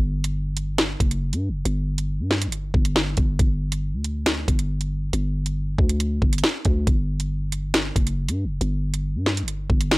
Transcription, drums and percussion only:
0, 0, Header, 1, 2, 480
1, 0, Start_track
1, 0, Tempo, 434783
1, 1826, Time_signature, 4, 2, 24, 8
1, 11016, End_track
2, 0, Start_track
2, 0, Title_t, "Drums"
2, 267, Note_on_c, 9, 42, 76
2, 377, Note_off_c, 9, 42, 0
2, 625, Note_on_c, 9, 42, 77
2, 736, Note_off_c, 9, 42, 0
2, 865, Note_on_c, 9, 38, 110
2, 865, Note_on_c, 9, 42, 79
2, 975, Note_off_c, 9, 38, 0
2, 975, Note_off_c, 9, 42, 0
2, 1106, Note_on_c, 9, 36, 88
2, 1108, Note_on_c, 9, 42, 82
2, 1216, Note_off_c, 9, 36, 0
2, 1218, Note_off_c, 9, 42, 0
2, 1227, Note_on_c, 9, 42, 72
2, 1337, Note_off_c, 9, 42, 0
2, 1467, Note_on_c, 9, 42, 72
2, 1578, Note_off_c, 9, 42, 0
2, 1826, Note_on_c, 9, 42, 74
2, 1937, Note_off_c, 9, 42, 0
2, 2187, Note_on_c, 9, 42, 78
2, 2297, Note_off_c, 9, 42, 0
2, 2546, Note_on_c, 9, 38, 70
2, 2657, Note_off_c, 9, 38, 0
2, 2667, Note_on_c, 9, 42, 82
2, 2778, Note_off_c, 9, 42, 0
2, 2785, Note_on_c, 9, 42, 77
2, 2895, Note_off_c, 9, 42, 0
2, 3026, Note_on_c, 9, 36, 90
2, 3136, Note_off_c, 9, 36, 0
2, 3147, Note_on_c, 9, 42, 72
2, 3257, Note_off_c, 9, 42, 0
2, 3265, Note_on_c, 9, 38, 114
2, 3376, Note_off_c, 9, 38, 0
2, 3499, Note_on_c, 9, 42, 74
2, 3506, Note_on_c, 9, 36, 90
2, 3609, Note_off_c, 9, 42, 0
2, 3617, Note_off_c, 9, 36, 0
2, 3746, Note_on_c, 9, 36, 111
2, 3746, Note_on_c, 9, 42, 75
2, 3856, Note_off_c, 9, 36, 0
2, 3856, Note_off_c, 9, 42, 0
2, 4106, Note_on_c, 9, 42, 75
2, 4217, Note_off_c, 9, 42, 0
2, 4465, Note_on_c, 9, 42, 77
2, 4575, Note_off_c, 9, 42, 0
2, 4704, Note_on_c, 9, 42, 79
2, 4705, Note_on_c, 9, 38, 108
2, 4815, Note_off_c, 9, 38, 0
2, 4815, Note_off_c, 9, 42, 0
2, 4946, Note_on_c, 9, 36, 86
2, 4948, Note_on_c, 9, 42, 81
2, 5056, Note_off_c, 9, 36, 0
2, 5058, Note_off_c, 9, 42, 0
2, 5067, Note_on_c, 9, 42, 72
2, 5177, Note_off_c, 9, 42, 0
2, 5307, Note_on_c, 9, 42, 72
2, 5418, Note_off_c, 9, 42, 0
2, 5666, Note_on_c, 9, 42, 73
2, 5777, Note_off_c, 9, 42, 0
2, 6027, Note_on_c, 9, 42, 74
2, 6137, Note_off_c, 9, 42, 0
2, 6386, Note_on_c, 9, 36, 94
2, 6496, Note_off_c, 9, 36, 0
2, 6507, Note_on_c, 9, 42, 81
2, 6618, Note_off_c, 9, 42, 0
2, 6625, Note_on_c, 9, 42, 79
2, 6735, Note_off_c, 9, 42, 0
2, 6866, Note_on_c, 9, 36, 85
2, 6976, Note_off_c, 9, 36, 0
2, 6986, Note_on_c, 9, 42, 76
2, 7046, Note_off_c, 9, 42, 0
2, 7046, Note_on_c, 9, 42, 65
2, 7105, Note_on_c, 9, 38, 113
2, 7106, Note_off_c, 9, 42, 0
2, 7106, Note_on_c, 9, 42, 52
2, 7166, Note_off_c, 9, 42, 0
2, 7166, Note_on_c, 9, 42, 42
2, 7216, Note_off_c, 9, 38, 0
2, 7276, Note_off_c, 9, 42, 0
2, 7339, Note_on_c, 9, 42, 77
2, 7346, Note_on_c, 9, 36, 93
2, 7449, Note_off_c, 9, 42, 0
2, 7457, Note_off_c, 9, 36, 0
2, 7585, Note_on_c, 9, 36, 108
2, 7586, Note_on_c, 9, 42, 71
2, 7696, Note_off_c, 9, 36, 0
2, 7696, Note_off_c, 9, 42, 0
2, 7946, Note_on_c, 9, 42, 75
2, 8057, Note_off_c, 9, 42, 0
2, 8305, Note_on_c, 9, 42, 80
2, 8415, Note_off_c, 9, 42, 0
2, 8545, Note_on_c, 9, 38, 111
2, 8545, Note_on_c, 9, 42, 82
2, 8655, Note_off_c, 9, 42, 0
2, 8656, Note_off_c, 9, 38, 0
2, 8786, Note_on_c, 9, 36, 88
2, 8788, Note_on_c, 9, 42, 83
2, 8896, Note_off_c, 9, 36, 0
2, 8898, Note_off_c, 9, 42, 0
2, 8906, Note_on_c, 9, 42, 72
2, 9017, Note_off_c, 9, 42, 0
2, 9147, Note_on_c, 9, 42, 73
2, 9257, Note_off_c, 9, 42, 0
2, 9506, Note_on_c, 9, 42, 75
2, 9617, Note_off_c, 9, 42, 0
2, 9866, Note_on_c, 9, 42, 76
2, 9977, Note_off_c, 9, 42, 0
2, 10226, Note_on_c, 9, 38, 69
2, 10337, Note_off_c, 9, 38, 0
2, 10347, Note_on_c, 9, 42, 83
2, 10457, Note_off_c, 9, 42, 0
2, 10464, Note_on_c, 9, 42, 80
2, 10575, Note_off_c, 9, 42, 0
2, 10705, Note_on_c, 9, 36, 89
2, 10816, Note_off_c, 9, 36, 0
2, 10826, Note_on_c, 9, 42, 74
2, 10937, Note_off_c, 9, 42, 0
2, 10945, Note_on_c, 9, 38, 114
2, 11016, Note_off_c, 9, 38, 0
2, 11016, End_track
0, 0, End_of_file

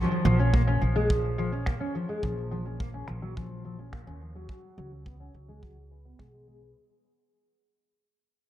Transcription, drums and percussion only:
0, 0, Header, 1, 2, 480
1, 0, Start_track
1, 0, Tempo, 566038
1, 1890, Time_signature, 4, 2, 24, 8
1, 7206, End_track
2, 0, Start_track
2, 0, Title_t, "Drums"
2, 94, Note_on_c, 9, 69, 20
2, 179, Note_off_c, 9, 69, 0
2, 214, Note_on_c, 9, 69, 68
2, 298, Note_off_c, 9, 69, 0
2, 335, Note_on_c, 9, 69, 26
2, 420, Note_off_c, 9, 69, 0
2, 455, Note_on_c, 9, 36, 79
2, 540, Note_off_c, 9, 36, 0
2, 574, Note_on_c, 9, 69, 21
2, 659, Note_off_c, 9, 69, 0
2, 695, Note_on_c, 9, 69, 60
2, 780, Note_off_c, 9, 69, 0
2, 815, Note_on_c, 9, 69, 28
2, 900, Note_off_c, 9, 69, 0
2, 933, Note_on_c, 9, 36, 98
2, 1018, Note_off_c, 9, 36, 0
2, 1055, Note_on_c, 9, 69, 20
2, 1140, Note_off_c, 9, 69, 0
2, 1175, Note_on_c, 9, 69, 69
2, 1259, Note_off_c, 9, 69, 0
2, 1294, Note_on_c, 9, 69, 31
2, 1379, Note_off_c, 9, 69, 0
2, 1410, Note_on_c, 9, 26, 57
2, 1415, Note_on_c, 9, 36, 85
2, 1495, Note_off_c, 9, 26, 0
2, 1500, Note_off_c, 9, 36, 0
2, 1534, Note_on_c, 9, 69, 19
2, 1619, Note_off_c, 9, 69, 0
2, 1654, Note_on_c, 9, 69, 66
2, 1739, Note_off_c, 9, 69, 0
2, 1775, Note_on_c, 9, 69, 28
2, 1860, Note_off_c, 9, 69, 0
2, 1892, Note_on_c, 9, 36, 80
2, 1976, Note_off_c, 9, 36, 0
2, 2014, Note_on_c, 9, 69, 38
2, 2099, Note_off_c, 9, 69, 0
2, 2133, Note_on_c, 9, 69, 71
2, 2218, Note_off_c, 9, 69, 0
2, 2254, Note_on_c, 9, 69, 23
2, 2339, Note_off_c, 9, 69, 0
2, 2376, Note_on_c, 9, 36, 83
2, 2461, Note_off_c, 9, 36, 0
2, 2609, Note_on_c, 9, 26, 64
2, 2612, Note_on_c, 9, 69, 65
2, 2694, Note_off_c, 9, 26, 0
2, 2697, Note_off_c, 9, 69, 0
2, 2732, Note_on_c, 9, 69, 28
2, 2817, Note_off_c, 9, 69, 0
2, 2858, Note_on_c, 9, 36, 88
2, 2943, Note_off_c, 9, 36, 0
2, 3092, Note_on_c, 9, 69, 68
2, 3177, Note_off_c, 9, 69, 0
2, 3212, Note_on_c, 9, 69, 30
2, 3297, Note_off_c, 9, 69, 0
2, 3331, Note_on_c, 9, 26, 62
2, 3332, Note_on_c, 9, 36, 72
2, 3416, Note_off_c, 9, 26, 0
2, 3417, Note_off_c, 9, 36, 0
2, 3572, Note_on_c, 9, 69, 62
2, 3657, Note_off_c, 9, 69, 0
2, 3808, Note_on_c, 9, 36, 84
2, 3893, Note_off_c, 9, 36, 0
2, 4291, Note_on_c, 9, 36, 82
2, 4376, Note_off_c, 9, 36, 0
2, 4773, Note_on_c, 9, 36, 95
2, 4858, Note_off_c, 9, 36, 0
2, 5251, Note_on_c, 9, 26, 56
2, 5253, Note_on_c, 9, 36, 81
2, 5336, Note_off_c, 9, 26, 0
2, 5338, Note_off_c, 9, 36, 0
2, 7206, End_track
0, 0, End_of_file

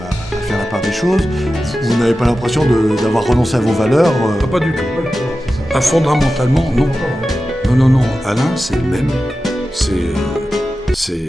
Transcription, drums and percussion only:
0, 0, Header, 1, 2, 480
1, 0, Start_track
1, 0, Key_signature, 3, "major"
1, 0, Tempo, 359066
1, 147, Time_signature, 3, 2, 24, 8
1, 14626, End_track
2, 0, Start_track
2, 0, Title_t, "Drums"
2, 148, Note_on_c, 9, 49, 74
2, 156, Note_on_c, 9, 36, 83
2, 282, Note_off_c, 9, 49, 0
2, 290, Note_off_c, 9, 36, 0
2, 631, Note_on_c, 9, 42, 42
2, 765, Note_off_c, 9, 42, 0
2, 1111, Note_on_c, 9, 38, 83
2, 1111, Note_on_c, 9, 42, 52
2, 1245, Note_off_c, 9, 38, 0
2, 1245, Note_off_c, 9, 42, 0
2, 1586, Note_on_c, 9, 42, 40
2, 1587, Note_on_c, 9, 36, 79
2, 1720, Note_off_c, 9, 42, 0
2, 1721, Note_off_c, 9, 36, 0
2, 2061, Note_on_c, 9, 42, 47
2, 2195, Note_off_c, 9, 42, 0
2, 2538, Note_on_c, 9, 38, 69
2, 2538, Note_on_c, 9, 42, 52
2, 2672, Note_off_c, 9, 38, 0
2, 2672, Note_off_c, 9, 42, 0
2, 3011, Note_on_c, 9, 36, 86
2, 3019, Note_on_c, 9, 42, 46
2, 3144, Note_off_c, 9, 36, 0
2, 3153, Note_off_c, 9, 42, 0
2, 3498, Note_on_c, 9, 42, 47
2, 3632, Note_off_c, 9, 42, 0
2, 3971, Note_on_c, 9, 38, 63
2, 3971, Note_on_c, 9, 42, 55
2, 4105, Note_off_c, 9, 38, 0
2, 4105, Note_off_c, 9, 42, 0
2, 4439, Note_on_c, 9, 42, 48
2, 4440, Note_on_c, 9, 36, 83
2, 4572, Note_off_c, 9, 42, 0
2, 4574, Note_off_c, 9, 36, 0
2, 4927, Note_on_c, 9, 42, 47
2, 5061, Note_off_c, 9, 42, 0
2, 5405, Note_on_c, 9, 38, 68
2, 5405, Note_on_c, 9, 42, 49
2, 5539, Note_off_c, 9, 38, 0
2, 5539, Note_off_c, 9, 42, 0
2, 5887, Note_on_c, 9, 36, 76
2, 5889, Note_on_c, 9, 42, 50
2, 6020, Note_off_c, 9, 36, 0
2, 6022, Note_off_c, 9, 42, 0
2, 6376, Note_on_c, 9, 42, 42
2, 6509, Note_off_c, 9, 42, 0
2, 6854, Note_on_c, 9, 38, 70
2, 6854, Note_on_c, 9, 42, 49
2, 6988, Note_off_c, 9, 38, 0
2, 6988, Note_off_c, 9, 42, 0
2, 7328, Note_on_c, 9, 42, 43
2, 7332, Note_on_c, 9, 36, 80
2, 7461, Note_off_c, 9, 42, 0
2, 7465, Note_off_c, 9, 36, 0
2, 7820, Note_on_c, 9, 42, 45
2, 7954, Note_off_c, 9, 42, 0
2, 8296, Note_on_c, 9, 38, 79
2, 8296, Note_on_c, 9, 42, 62
2, 8429, Note_off_c, 9, 38, 0
2, 8429, Note_off_c, 9, 42, 0
2, 8778, Note_on_c, 9, 36, 76
2, 8779, Note_on_c, 9, 42, 56
2, 8912, Note_off_c, 9, 36, 0
2, 8912, Note_off_c, 9, 42, 0
2, 9263, Note_on_c, 9, 42, 52
2, 9396, Note_off_c, 9, 42, 0
2, 9741, Note_on_c, 9, 38, 71
2, 9741, Note_on_c, 9, 42, 58
2, 9874, Note_off_c, 9, 38, 0
2, 9874, Note_off_c, 9, 42, 0
2, 10220, Note_on_c, 9, 42, 53
2, 10222, Note_on_c, 9, 36, 81
2, 10354, Note_off_c, 9, 42, 0
2, 10355, Note_off_c, 9, 36, 0
2, 10704, Note_on_c, 9, 42, 46
2, 10838, Note_off_c, 9, 42, 0
2, 11184, Note_on_c, 9, 38, 72
2, 11184, Note_on_c, 9, 42, 54
2, 11317, Note_off_c, 9, 38, 0
2, 11317, Note_off_c, 9, 42, 0
2, 11668, Note_on_c, 9, 42, 55
2, 11675, Note_on_c, 9, 36, 81
2, 11801, Note_off_c, 9, 42, 0
2, 11809, Note_off_c, 9, 36, 0
2, 12151, Note_on_c, 9, 42, 48
2, 12284, Note_off_c, 9, 42, 0
2, 12627, Note_on_c, 9, 38, 77
2, 12627, Note_on_c, 9, 42, 52
2, 12761, Note_off_c, 9, 38, 0
2, 12761, Note_off_c, 9, 42, 0
2, 13110, Note_on_c, 9, 42, 51
2, 13114, Note_on_c, 9, 36, 94
2, 13243, Note_off_c, 9, 42, 0
2, 13248, Note_off_c, 9, 36, 0
2, 13591, Note_on_c, 9, 42, 41
2, 13725, Note_off_c, 9, 42, 0
2, 14065, Note_on_c, 9, 38, 73
2, 14065, Note_on_c, 9, 42, 51
2, 14199, Note_off_c, 9, 38, 0
2, 14199, Note_off_c, 9, 42, 0
2, 14543, Note_on_c, 9, 36, 82
2, 14545, Note_on_c, 9, 42, 49
2, 14626, Note_off_c, 9, 36, 0
2, 14626, Note_off_c, 9, 42, 0
2, 14626, End_track
0, 0, End_of_file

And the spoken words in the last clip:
à, à faire la part des choses. Vous, vous n'avez pas l'impression d'avoir renoncé à vos valeurs euh Ah, pas du tout. Oui, voilà, c'est ça. Ah, fondamentalement, non. Ouais. Non, non, non. Alain, c'est le même. C'est. euh, c'est.